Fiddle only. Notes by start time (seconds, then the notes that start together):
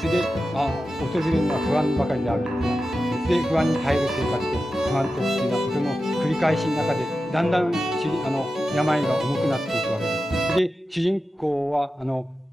0.03 E5
0.23 C#5
0.37 B4
0.55 A4
0.68 G4
0.86 A4
1.00 B4
1.19 A4
1.32 A4
2.61 F#4
2.80 A4
2.93 B4
3.12 A4
3.25 B4
3.44 C#5
3.57 D5
3.75 B4
3.89 C#5
4.07 D5
4.21 B4
4.40 A4
4.54 B4
4.73 C#5
4.87 D5
5.19 E5
5.38 C#5
5.51 B4
5.69 A4
5.81 G4
6.00 A4
6.13 B4
6.31 A4
6.46 A4
7.73 F#4
7.92 A4
8.01 A4 B4
8.24 A4
8.37 B4
8.55 C#5
8.68 D5
8.88 B4
9.03 C#5
9.21 B4
9.35 C#5
9.52 D5
9.67 E5
9.84 C#5
9.99 E5
10.31 E5
10.51 C#5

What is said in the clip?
それで、あ訪れるのは不安ばかりであるっていうのは、それで、不安に耐える生活と不安とっていうようなことの繰り返しの中で、だんだん、あの、病が重くなっていくわけです。で、主人公は、あの、